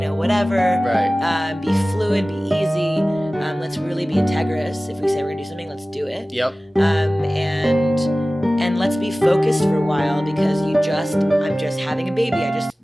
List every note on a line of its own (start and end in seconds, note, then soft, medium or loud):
0.00 1.63 G2 medium
0.00 0.94 G3 soft
0.00 0.55 E5 medium
0.23 1.30 A#3 soft
0.58 1.29 C#4 medium
0.58 0.93 F#5 medium
0.94 1.66 A#4 medium
0.94 1.64 G5 medium
1.31 1.67 C#4 soft
1.67 2.49 G2 medium
1.67 2.48 A#4 medium
2.09 2.48 G3 soft
2.09 2.48 D4 soft
2.51 3.31 D#3 medium
2.51 3.30 D#5 medium
2.96 3.31 G3 soft
2.96 3.31 D#4 medium
3.33 4.15 D3 medium
3.33 3.76 F#4 medium
3.76 4.13 C4 soft
3.76 4.14 D#4 soft
4.12 6.70 G2 medium
4.12 6.71 A#3 soft
4.12 6.72 D4 soft
4.16 5.00 F#4 medium
5.03 6.30 G4 medium
6.75 9.19 G2 medium
6.75 7.60 G4 medium
7.19 8.45 D3 medium
7.64 8.43 A#3 medium
7.64 8.42 C5 loud
8.06 8.83 D4 medium
8.43 9.23 A#3 medium
8.43 9.19 A#4 medium
8.84 9.23 D4 medium
9.22 11.46 D#3 medium
9.22 9.59 G4 medium
9.60 10.36 G3 medium
9.60 9.98 A4 medium
9.98 10.73 D4 medium
9.98 10.71 A#4 medium
10.37 11.12 G3 medium
10.74 11.49 D4 medium
10.74 10.92 D5 loud
10.92 11.12 C5 medium
11.13 11.51 G3 medium
11.13 11.31 A#4 medium
11.30 11.50 D5 medium
11.50 12.71 C3 medium
11.50 12.30 C5 medium
11.91 12.71 C4 medium
12.32 12.71 A3 medium
12.32 12.71 F5 loud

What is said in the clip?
know, whatever right um, be fluid, be easy. Um, let's really be integrous. If we say we're gonna do something, let's do it. yep Um, and and let's be focused for a while because you just I'm just having a baby. I just